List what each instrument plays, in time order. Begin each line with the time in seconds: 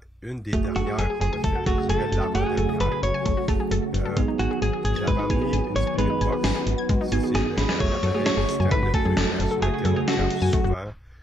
0.53 fm bass F#1, string machine C#3 F#3 A3 F#4, tine electric piano A3 F#4 G#4, synth arpeggio sound A3, kick, closed hi-hat
0.64 synth arpeggio sound F#4
0.76 fm bass F#1, clean electric guitar F#4, synth arpeggio sound A4, closed hi-hat
0.87 synth arpeggio sound G#4
0.99 fm bass F#1, clean electric guitar G#4, synth arpeggio sound A4, closed hi-hat
1.10 synth arpeggio sound G#4
1.21 fm bass F#1, clean electric guitar G#4, closed hi-hat
1.33 synth arpeggio sound G#5
1.44 fm bass F#1, synth arpeggio sound A3, clean electric guitar A4, kick, closed hi-hat
1.55 synth arpeggio sound F#4
1.66 fm bass F#1, tine electric piano A3 F#4 G#4, clean electric guitar F#4, synth arpeggio sound A4, kick, closed hi-hat
1.78 synth arpeggio sound G#4
1.89 fm bass F#1, synth arpeggio sound A4, clean electric guitar A4, closed hi-hat
2.12 fm bass F#1, closed hi-hat
2.24 synth arpeggio sound A4
2.35 fm bass F#1, synth arpeggio sound A3, tine electric piano A3 F#4 G#4, clean electric guitar G#4, closed hi-hat
2.46 synth arpeggio sound F#4
2.57 fm bass F#1, synth arpeggio sound A4, closed hi-hat
2.69 synth arpeggio sound G#4
2.80 fm bass F#1, synth arpeggio sound A4, clean electric guitar B4, closed hi-hat
2.92 synth arpeggio sound G#4
3.03 fm bass F#1, clean electric guitar C#5, closed hi-hat
3.14 synth arpeggio sound G#5
3.26 fm bass F#1, synth arpeggio sound A3, kick, closed hi-hat
3.37 synth arpeggio sound F#4
3.48 fm bass F#1, tine electric piano A3 F#4 G#4, synth arpeggio sound A4, kick, closed hi-hat
3.60 synth arpeggio sound G#4
3.71 fm bass F#1, synth arpeggio sound A4, closed hi-hat
3.94 fm bass F#1, closed hi-hat
4.05 synth arpeggio sound A4
4.17 fm bass G#1, string machine D#3 B3 G#4, synth arpeggio sound G#3, tine electric piano B3 D#4 G#4, kick, closed hi-hat
4.28 synth arpeggio sound D#4
4.39 fm bass G#1, clean electric guitar F#4, synth arpeggio sound G#5, closed hi-hat
4.51 synth arpeggio sound G#4
4.62 fm bass G#1, clean electric guitar G#4, synth arpeggio sound G#5, closed hi-hat
4.73 synth arpeggio sound G#4
4.85 fm bass G#1, clean electric guitar G#4, closed hi-hat
4.96 synth arpeggio sound G#6
5.07 fm bass G#1, synth arpeggio sound G#3, clean electric guitar B4, kick, closed hi-hat
5.19 synth arpeggio sound D#4
5.30 fm bass G#1, tine electric piano B3 D#4 G#4, synth arpeggio sound G#5, kick, closed hi-hat
5.42 synth arpeggio sound G#4
5.53 fm bass G#1, synth arpeggio sound G#5, closed hi-hat
5.76 fm bass G#1, clean electric guitar C#5, closed hi-hat
5.87 synth arpeggio sound G#5
5.98 fm bass G#1, synth arpeggio sound G#3, tine electric piano B3 D#4 G#4, string machine F#4, clean electric guitar B4, closed hi-hat
6.10 synth arpeggio sound D#4
6.21 fm bass G#1, synth arpeggio sound G#5, closed hi-hat
6.33 synth arpeggio sound G#4
6.44 fm bass G#1, synth arpeggio sound G#5, snare, closed hi-hat
6.55 synth arpeggio sound G#4
6.67 fm bass G#1, closed hi-hat
6.78 synth arpeggio sound G#6
6.89 fm bass G#1, synth arpeggio sound G#3, kick, closed hi-hat
7.01 synth arpeggio sound D#4
7.12 fm bass G#1, tine electric piano B3 D#4 F#4, synth arpeggio sound G#5, closed hi-hat
7.23 synth arpeggio sound G#4
7.35 fm bass G#1, clean electric guitar G#4, synth arpeggio sound G#5, tine electric piano G#5, snare, closed hi-hat
7.58 fm bass G#1, tine electric piano B5, snare, closed hi-hat
7.69 synth arpeggio sound G#5, snare
7.80 fm bass F#1, string machine C#3 F#3 A3 F#4, synth arpeggio sound A3, tine electric piano A3 F#4 G#4, clean electric guitar C#5, kick, closed hi-hat, crash
7.92 synth arpeggio sound F#4
8.03 fm bass F#2, synth arpeggio sound A4, closed hi-hat
8.14 tine electric piano A3 F#4 G#4, synth arpeggio sound G#4
8.26 synth arpeggio sound A4, clean electric guitar C#5, snare, closed hi-hat
8.37 fm bass F#1, synth arpeggio sound G#4
8.49 closed hi-hat
8.60 fm bass F#2, synth arpeggio sound G#5
8.71 synth arpeggio sound A3, clean electric guitar B4, kick, closed hi-hat
8.83 fm bass F#1, synth arpeggio sound F#4
8.94 tine electric piano A3 F#4 G#5, synth arpeggio sound A4, clean electric guitar A4, kick, closed hi-hat
9.05 fm bass F#2, synth arpeggio sound G#4
9.17 fm bass F#1, synth arpeggio sound A4, snare, closed hi-hat
9.40 fm bass F#1, closed hi-hat
9.51 synth arpeggio sound A4
9.62 fm bass F#1, synth arpeggio sound A3, tine electric piano A3 F#4 G#4, clean electric guitar G#4, closed hi-hat
9.74 synth arpeggio sound F#4
9.85 fm bass F#2, synth arpeggio sound A4, closed hi-hat
9.96 tine electric piano A3 F#4 G#4, synth arpeggio sound G#4
10.08 clean electric guitar F#4, synth arpeggio sound A4, snare, closed hi-hat
10.19 fm bass F#1, synth arpeggio sound G#4
10.30 closed hi-hat
10.42 fm bass F#2, synth arpeggio sound G#5
10.53 synth arpeggio sound A3, kick, closed hi-hat
10.64 fm bass F#1, synth arpeggio sound F#4